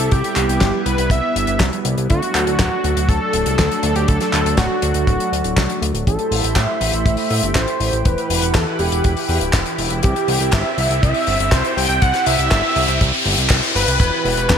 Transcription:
Already playing: analog synth pad G3 E4, analog synth lead A4
0.11 analog synth bass C2, analog synth pad B3, analog synth lead G4, kick, closed hi-hat
0.24 closed hi-hat
0.36 analog synth bass C2, clap, closed hi-hat
0.49 analog synth bass C2, closed hi-hat
0.61 analog synth bass G1, kick, snare, clap, closed hi-hat
0.86 analog synth bass C2, analog synth lead B4, closed hi-hat
0.98 analog synth bass C2, closed hi-hat
1.10 analog synth bass C2, analog synth lead E5, kick, closed hi-hat
1.36 analog synth bass G1, closed hi-hat
1.47 analog synth bass G1, closed hi-hat
1.60 analog synth bass C2, kick, snare, clap, closed hi-hat
1.73 closed hi-hat
1.85 analog synth bass C2, closed hi-hat
1.98 analog synth bass C2, closed hi-hat
2.10 analog synth bass D2, analog synth pad F#3 A3 D4, analog synth lead F#4, kick, closed hi-hat
2.22 closed hi-hat
2.35 analog synth bass D2, clap, closed hi-hat
2.47 analog synth bass D2, closed hi-hat
2.59 analog synth bass D1, kick, snare, clap, closed hi-hat
2.84 analog synth bass D2, closed hi-hat
2.97 analog synth bass D2, closed hi-hat
3.09 analog synth bass D2, analog synth lead A4, kick, closed hi-hat
3.33 analog synth bass D1, closed hi-hat
3.46 analog synth bass C2, closed hi-hat
3.59 analog synth bass D2, kick, snare, clap, closed hi-hat
3.72 closed hi-hat
3.83 analog synth bass D2, analog synth lead A4, closed hi-hat
3.96 analog synth bass D2, analog synth lead G4, closed hi-hat
4.08 analog synth bass D2, analog synth lead A4, kick, closed hi-hat
4.21 snare, closed hi-hat
4.33 analog synth bass D2, clap, closed hi-hat
4.45 analog synth bass D2, closed hi-hat
4.57 analog synth bass D1, analog synth lead F#4, kick, snare, clap, closed hi-hat
4.82 analog synth bass D2, closed hi-hat
4.94 analog synth bass D2, closed hi-hat
5.07 analog synth bass D1, kick, closed hi-hat
5.20 closed hi-hat
5.32 analog synth bass D2, closed hi-hat
5.44 analog synth bass D1, closed hi-hat
5.57 analog synth bass C2, kick, snare, clap, closed hi-hat
5.69 closed hi-hat
5.82 analog synth bass D2, closed hi-hat
5.94 analog synth bass D1, closed hi-hat
6.06 analog synth bass A1, analog synth pad A3 E4 G4 C5 B5, analog synth lead A4, kick, closed hi-hat, riser
6.19 closed hi-hat
6.31 analog synth bass A1, open hi-hat
6.44 analog synth bass A1, closed hi-hat
6.56 analog synth bass A2, analog synth lead E5, kick, snare, clap, closed hi-hat
6.81 analog synth bass A1, open hi-hat
6.93 analog synth bass A1, closed hi-hat
7.06 analog synth bass A1, analog synth lead E5, kick, closed hi-hat
7.17 open hi-hat
7.30 analog synth bass A2, open hi-hat
7.43 analog synth bass G1, closed hi-hat
7.55 analog synth bass A1, analog synth lead C5, kick, snare, clap, closed hi-hat
7.68 closed hi-hat
7.80 analog synth bass A1, open hi-hat
7.92 analog synth bass A1, closed hi-hat
8.05 analog synth bass E1, analog synth pad E3 B4 F#5, analog synth lead B4, kick, closed hi-hat
8.18 closed hi-hat
8.30 analog synth bass E1, open hi-hat
8.42 analog synth bass E1, closed hi-hat
8.54 analog synth bass E2, analog synth lead A4, kick, snare, clap, closed hi-hat
8.79 analog synth bass E1, analog synth lead G4, open hi-hat
8.92 analog synth bass E1, closed hi-hat
9.04 analog synth bass E1, kick, closed hi-hat
9.17 open hi-hat
9.29 analog synth bass E2, open hi-hat
9.41 analog synth bass D1, closed hi-hat
9.53 analog synth bass E1, kick, snare, clap, closed hi-hat
9.66 closed hi-hat
9.78 analog synth bass E1, open hi-hat
9.90 analog synth bass E1, closed hi-hat
10.03 analog synth bass C2, analog synth pad C4, analog synth lead G4, kick, closed hi-hat
10.16 closed hi-hat
10.28 analog synth bass C2, open hi-hat
10.40 analog synth bass C2, closed hi-hat
10.51 analog synth bass G1, analog synth lead E5, kick, snare, clap, closed hi-hat
10.78 analog synth bass C2, open hi-hat
10.90 analog synth bass C2, closed hi-hat
11.03 analog synth bass C2, analog synth lead E5, kick, closed hi-hat
11.14 open hi-hat
11.27 analog synth bass G1, open hi-hat
11.40 analog synth bass G1, closed hi-hat
11.52 analog synth bass C2, analog synth lead C5, kick, snare, clap, closed hi-hat
11.64 closed hi-hat
11.77 analog synth bass C2, analog synth lead G5, open hi-hat
11.89 analog synth bass C2, closed hi-hat
12.02 analog synth bass C2, analog synth lead F#5, kick, closed hi-hat
12.14 snare, closed hi-hat
12.26 analog synth bass C2, analog synth lead E5, open hi-hat
12.39 analog synth bass C2, closed hi-hat
12.51 analog synth bass G1, kick, snare, clap, closed hi-hat
12.76 analog synth bass C2, open hi-hat
12.88 analog synth bass C2, closed hi-hat
13.01 analog synth bass C2, kick, closed hi-hat
13.14 open hi-hat
13.25 analog synth bass G1, open hi-hat
13.38 analog synth bass C2, closed hi-hat
13.49 analog synth bass C2, kick, snare, clap, closed hi-hat
13.63 closed hi-hat
13.75 analog synth bass G1, analog synth lead B4, open hi-hat
13.88 analog synth bass C2, closed hi-hat
13.99 analog synth bass E1, analog synth pad E3 E4 F#4 G4 B4, kick, closed hi-hat, crash
14.25 analog synth bass E1, analog synth lead B4, open hi-hat
14.37 analog synth bass E1, closed hi-hat
14.49 analog synth bass E2, kick, snare, clap, closed hi-hat

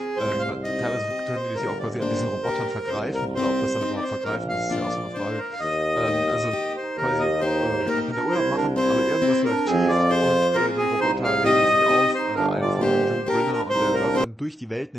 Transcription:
Already playing: accordion G#4
0.17 tuba C2, accordion C5
0.40 accordion F5
0.64 steel-string acoustic guitar C4 D#4 G4, accordion D#5
1.10 steel-string acoustic guitar C4 D#4 G4
1.36 accordion C5
1.55 tuba G1, accordion A#4
1.79 accordion D5
1.99 steel-string acoustic guitar A#3 D4 G4, accordion C5
2.43 steel-string acoustic guitar A#3, accordion A#4
2.48 steel-string acoustic guitar D4 G4
2.69 accordion A#4
2.87 tuba C2, accordion C5
3.15 accordion A#4
3.35 steel-string acoustic guitar C4 D#4, accordion C5
3.39 steel-string acoustic guitar G4
3.81 steel-string acoustic guitar C4 D#4 G4
3.96 accordion D5
4.03 accordion C5
4.24 tuba A#1, accordion A#4
4.49 accordion F5
4.70 steel-string acoustic guitar A#3 D4 F4, accordion D5
5.14 steel-string acoustic guitar A#3 D4 F4, accordion C5
5.38 accordion A#4
5.52 accordion F5
5.60 tuba D#2, accordion D#5
6.06 steel-string acoustic guitar A#3 D#4 G4
6.51 steel-string acoustic guitar A#3 D#4 G4
6.77 clarinet D#4, accordion C5
6.97 tuba D#2, clarinet D#4, accordion A#4
7.19 accordion D#5
7.24 clarinet G4
7.41 steel-string acoustic guitar A#3 D#4 G4, accordion C5
7.46 clarinet D#4
7.87 steel-string acoustic guitar A#3 D#4 G4, clarinet D#4, accordion A#4
8.12 clarinet D4, accordion A#4
8.31 tuba C2, clarinet E4, accordion C5
8.57 clarinet D4, accordion A#4
8.76 steel-string acoustic guitar C4 E4 G4, clarinet E4, accordion C5
9.22 steel-string acoustic guitar C4 E4 G4
9.45 clarinet D4, accordion A#4
9.66 tuba F2, clarinet C4, accordion G#4
9.88 clarinet F4, accordion D5
10.10 steel-string acoustic guitar C4 F4 G#4, clarinet F4, accordion C5
10.54 steel-string acoustic guitar C4 F4 G#4, clarinet F4, accordion A#4
10.77 clarinet C4, accordion G#4
11.00 tuba C2, clarinet D#4, accordion C5
11.24 clarinet G#4, accordion F5
11.44 steel-string acoustic guitar C4 D#4 G4, clarinet G4, accordion D#5
11.89 steel-string acoustic guitar C4 D#4 G4
12.15 clarinet D#4, accordion C5
12.35 tuba G1, clarinet D4, accordion A#4
12.62 clarinet F4, accordion D5
12.75 clarinet F4, accordion D5
12.81 steel-string acoustic guitar A#3 D4 G4, accordion C5
12.86 clarinet G4
13.27 steel-string acoustic guitar A#3 D4 G4, clarinet D4, accordion A#4
13.52 clarinet D4, accordion A#4
13.70 tuba C2, accordion C5
13.74 clarinet D#4
13.94 accordion A#4
14.00 clarinet D4
14.15 steel-string acoustic guitar C4 D#4 G4, accordion C5
14.19 clarinet D#4

